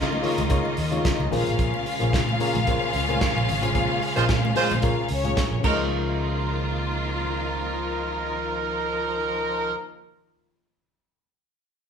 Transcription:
Already playing: fingered electric bass C#3, string section D#3 A#3 D#4 F4 D#5, clav F4 C#5
0.13 high conga
0.22 clav C#3 A#3 D#4 F4 C#5, open hi-hat
0.38 fingered electric bass C#2, closed hi-hat, high conga, low conga
0.49 clav C#3 A#3 D#4 F4 C#5, kick, closed hi-hat, muted conga
0.65 muted conga
0.77 fingered electric bass D#2, open hi-hat
0.91 clav C#3 A#3 D#4 F4 C#5, closed hi-hat, high conga
1.05 kick, snare, closed hi-hat, muted conga
1.20 fingered electric bass C#2, muted conga
1.31 fingered electric bass A#1, clav A#2 A#3 C#4 G#4 C5, string section C#3 G#3 C#4 F4 F5, open hi-hat, low conga
1.47 fingered electric bass A1, closed hi-hat
1.59 fingered electric bass A#1, kick, closed hi-hat
1.74 muted conga
1.86 open hi-hat
1.99 fingered electric bass A#1, clav A#2 A#3 C#4 G#4 C5, closed hi-hat
2.13 fingered electric bass A#2, kick, snare, closed hi-hat, muted conga
2.29 high conga
2.40 clav A#2 A#3 C#4 G#4 A#4, open hi-hat
2.55 fingered electric bass A#1, closed hi-hat, high conga, low conga
2.67 clav A#2 A#3 C#4 G#4 C5, kick, closed hi-hat
2.82 muted conga
2.93 fingered electric bass C#2, open hi-hat
3.08 clav A#2 A#3 C#4 G#4 C5, closed hi-hat, high conga
3.21 kick, snare, closed hi-hat, muted conga
3.36 fingered electric bass A#1, muted conga
3.49 fingered electric bass G#1, open hi-hat, low conga
3.61 fingered electric bass A1, clav A#2 A#3 C#4 G#4 C5, closed hi-hat
3.74 fingered electric bass A#1, clav A#2 A#3 C#4 G#4 C5, kick, closed hi-hat
4.02 open hi-hat
4.15 fingered electric bass A#1, clav A#2 A#3 C#4 G#4 D#5, horn section G#3 F4 C5, closed hi-hat
4.29 fingered electric bass A#2, kick, snare, closed hi-hat
4.45 muted conga, high conga
4.55 clav A#2 A#3 C#4 G#4 C5, horn section G#3 F4 C5, open hi-hat
4.70 fingered electric bass A#1, closed hi-hat, high conga, low conga
4.82 clav A#2 A#3 C#4 G#4 A#4, kick, closed hi-hat, muted conga
5.09 fingered electric bass C#2, string section C#4 C#5, open hi-hat
5.24 clav A#2 A#3 C#4 G#4 C#5, closed hi-hat, high conga
5.37 kick, snare, closed hi-hat, muted conga
5.51 fingered electric bass A#1
5.61 fingered electric bass C#2, clav C#3 A#3 D#4, horn section F3 D#4 A#4, string section F3 D#4 A#4, kick, crash, high conga
5.65 string section D#3 A#3 F4, clav F4 C#5

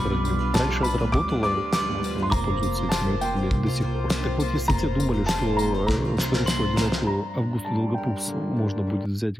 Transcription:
Already playing: upright bass B1, twelve-string acoustic guitar B2 F3 G3 D4 F4 B4, upright piano G3 F4 B5, glockenspiel D6
0.10 upright piano B3
0.24 upright piano G3, tambourine
0.39 twelve-string acoustic guitar F3 D4 F4 B4, upright piano F4
0.54 twelve-string acoustic guitar B2 F3 G3 D4 F4 B4, upright piano A5, snare, tambourine
0.68 upright piano G4
0.83 twelve-string acoustic guitar F3 D4 F4 B4, upright piano G3 B5, tambourine
0.99 twelve-string acoustic guitar F3 D4 F4 B4, upright piano B3
1.12 upright bass D2, upright piano G3 D6, kick, tambourine
1.29 twelve-string acoustic guitar F3 D4 F4 B4, upright piano F4
1.43 twelve-string acoustic guitar F3 D4 F4 B4, upright piano G3 D6
1.57 upright piano G4
1.73 twelve-string acoustic guitar B2 F3 G3 D4 F4 B4, upright piano G3 D6, snare, tambourine
1.87 upright piano B3
2.02 twelve-string acoustic guitar F3 D4 F4 B4, upright piano G3, tambourine
2.18 twelve-string acoustic guitar F3 D4 F4 B4, upright piano F4
2.22 upright piano C6
2.30 upright bass F1, twelve-string acoustic guitar F3 A#3 F4 C5, upright piano A#3 A#5, glockenspiel D6, kick, tambourine
2.47 upright piano C4
2.61 upright piano A#3, tambourine
2.76 twelve-string acoustic guitar A#3 F4 C5, upright piano F4
2.89 twelve-string acoustic guitar F3 A#3 F4 C5, upright piano A5, snare, tambourine
3.06 upright piano A#4
3.21 twelve-string acoustic guitar F3 A#3 F4 C5, upright piano A#3 G5, tambourine
3.36 twelve-string acoustic guitar A#3 F4 C5, upright piano C4
3.51 upright bass C2, upright piano A#3, kick, tambourine
3.65 twelve-string acoustic guitar A#3 F4 C5, upright piano F4
3.80 twelve-string acoustic guitar F3 A#3 F4 C5, upright piano A#3
3.94 upright piano A#4
4.09 twelve-string acoustic guitar F3 A#3 F4 C5, upright piano A#3, snare, tambourine
4.25 upright piano C4
4.39 twelve-string acoustic guitar F3 A#3 F4 C5, upright piano A#3, tambourine
4.54 twelve-string acoustic guitar A#3 F4 C5, upright piano F4
4.68 upright bass F1, twelve-string acoustic guitar F3 A#3 F4 C5, upright piano A#3 A#5, kick, tambourine
4.84 upright piano C4
4.99 upright piano A#3, tambourine
5.14 twelve-string acoustic guitar A#3 F4 C5, upright piano F4
5.26 twelve-string acoustic guitar F3 A#3 F4, upright piano A5, snare, tambourine
5.31 twelve-string acoustic guitar C5
5.43 upright piano A#4
5.57 twelve-string acoustic guitar F3 A#3 F4, upright piano A#3 A#5, tambourine
5.61 twelve-string acoustic guitar C5
5.73 twelve-string acoustic guitar A#3 F4 C5, upright piano C4
5.87 upright bass C2, upright piano A#3 A#5, kick, snare, tambourine
6.03 twelve-string acoustic guitar A#3 F4 C5, upright piano F4
6.17 twelve-string acoustic guitar F3 A#3 F4 C5, upright piano A#3, snare, tambourine
6.33 upright piano A#4, snare
6.46 twelve-string acoustic guitar F3 A#3 F4 C5, upright piano A#3, glockenspiel C6, snare, tambourine
6.63 upright piano C4
6.76 twelve-string acoustic guitar F3 A#3 F4 C5, upright piano A#3, glockenspiel A#5, snare, tambourine
6.92 twelve-string acoustic guitar A#3 F4 C5, upright piano F4, snare
7.07 steel-string acoustic guitar G2, upright piano A#5
7.38 steel-string acoustic guitar D4
7.65 steel-string acoustic guitar G3, upright piano A5
7.94 steel-string acoustic guitar A#4, upright piano G5
8.26 steel-string acoustic guitar D3 A#3
8.56 steel-string acoustic guitar D4
8.87 steel-string acoustic guitar G3

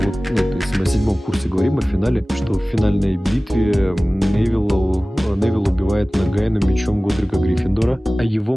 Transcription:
Already playing: fm electric piano A#3 C#4 F#4 A#4
0.02 clap
0.14 analog synth bass F#1, closed hi-hat
0.26 clap
0.37 analog synth bass F#1, fm electric piano A#3 C#4 F#4 A#4, clap, closed hi-hat
0.62 analog synth bass F#1, clap, closed hi-hat
0.74 clap
0.86 analog synth bass C#2, fm electric piano C#4 F4 G#4, kick, closed hi-hat, crash
1.10 closed hi-hat
1.34 analog synth bass C#2, snare, closed hi-hat
1.58 analog synth bass F2, fm electric piano C#4 F4 G#4, closed hi-hat
1.81 analog synth bass C#2, kick, closed hi-hat
2.06 analog synth bass B1, closed hi-hat
2.29 analog synth bass C#2, fm electric piano C#4 F4 A#4, snare, closed hi-hat
2.42 mid tom
2.54 analog synth bass F#1, closed hi-hat
2.78 analog synth bass G#1, fm electric piano B3 D#4 G#4, kick, closed hi-hat
3.02 closed hi-hat
3.26 analog synth bass G#1, snare, closed hi-hat
3.50 analog synth bass B1, fm electric piano B3 D#4 G#4, closed hi-hat
3.73 analog synth bass G#1, kick, closed hi-hat
3.98 analog synth bass F#1, kick, closed hi-hat
4.22 analog synth bass G#1, fm electric piano B3 D#4 G#4, snare, closed hi-hat
4.34 mid tom
4.46 analog synth bass B1, closed hi-hat
4.70 analog synth bass C#2, fm electric piano C#4 F4 G#4, kick, closed hi-hat
4.94 closed hi-hat
5.18 analog synth bass C#2, snare, closed hi-hat
5.42 analog synth bass F2, fm electric piano C#4 F4 G#4, closed hi-hat
5.65 analog synth bass C#2, kick, closed hi-hat
5.90 analog synth bass B1, closed hi-hat
6.14 analog synth bass C#2, fm electric piano C#4 F4 G#4, snare, closed hi-hat
6.26 mid tom
6.38 analog synth bass A#1, closed hi-hat
6.62 analog synth bass B1, fm electric piano B3 D#4 F#4, kick, closed hi-hat
6.86 closed hi-hat
7.10 analog synth bass B1, snare, closed hi-hat
7.34 analog synth bass D#2, fm electric piano B3 D#4 F#4, closed hi-hat, mid tom
7.57 analog synth bass B1, kick, closed hi-hat
7.82 analog synth bass A#1, kick, closed hi-hat
8.06 analog synth bass B1, fm electric piano B3 D#4 F#4, closed hi-hat, high tom

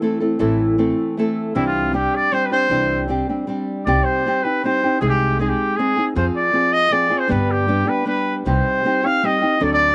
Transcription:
Already playing: nylon-string guitar E3
0.02 nylon-string guitar A3 C4 E4 A4
0.20 nylon-string guitar A3 C4 E4 A4
0.39 upright bass A1, nylon-string guitar A2 E3 A3 C4 E4 A4
0.78 nylon-string guitar A3 C4 E4 A4
1.17 nylon-string guitar A3 C4 E4 A4
1.55 upright bass C2, nylon-string guitar C3 E3 G3 C4 D4 G4, trumpet E4
1.67 trumpet F4
1.93 nylon-string guitar G3 C4 D4 G4, trumpet G4
2.16 trumpet D5
2.32 nylon-string guitar G3 C4 D4 G4, trumpet C5
2.45 trumpet B4
2.51 nylon-string guitar G3 C4 D4 G4, trumpet C5
2.69 upright bass C2, nylon-string guitar C3 E3 G3 C4 D4 G4
3.08 nylon-string guitar G3 C4 D4 G4
3.29 nylon-string guitar G3 C4 D4 G4
3.47 nylon-string guitar G3 C4 D4 G4
3.86 upright bass C2, nylon-string guitar C3 G3 C4 D#4 G4, trumpet D5
4.04 trumpet C5
4.26 nylon-string guitar G3 C4 D#4 G4
4.43 nylon-string guitar C4 D#4 G4, trumpet B4
4.64 nylon-string guitar G3 C4 D#4 G4, trumpet C5
4.84 nylon-string guitar C4 D#4 G4
5.00 upright bass C2, nylon-string guitar C3 G#3 C4 D#4 G#4, trumpet G#4
5.10 trumpet G4
5.39 nylon-string guitar G#3 C4 D#4 G#4, trumpet G#4
5.49 trumpet G4
5.76 nylon-string guitar G#3 C4 D#4, trumpet G#4
5.80 nylon-string guitar G#4
5.97 nylon-string guitar C4 D#4 G#4
6.15 upright bass F2, nylon-string guitar F3 C4 F4 G#4, trumpet C5
6.36 trumpet D5
6.53 nylon-string guitar F3 C4 F4 G#4
6.73 trumpet D#5
6.91 nylon-string guitar F3 C4 F4 G#4, trumpet D5
7.10 nylon-string guitar C4 F4 G#4
7.19 trumpet C5
7.28 nylon-string guitar G2 D3 G3 B3 D4 G4, upright bass G2, trumpet B4
7.51 trumpet G4
7.68 nylon-string guitar G3 B3 D4 G4
7.87 nylon-string guitar G3 B3 D4 G4, trumpet B4
8.05 nylon-string guitar G3 B3 D4 G4, trumpet B4
8.45 upright bass C2, nylon-string guitar C3 G3 C4 D#4 G4, trumpet C5
8.84 nylon-string guitar G3 C4 D#4 G4
9.03 nylon-string guitar C4 D#4 G4, trumpet F5
9.23 nylon-string guitar G3 C4 D#4 G4, trumpet D#5
9.42 nylon-string guitar C4 D#4 G4
9.60 upright bass D2, nylon-string guitar D3 F#3 C4 D4 A4, trumpet D5
9.73 trumpet D5

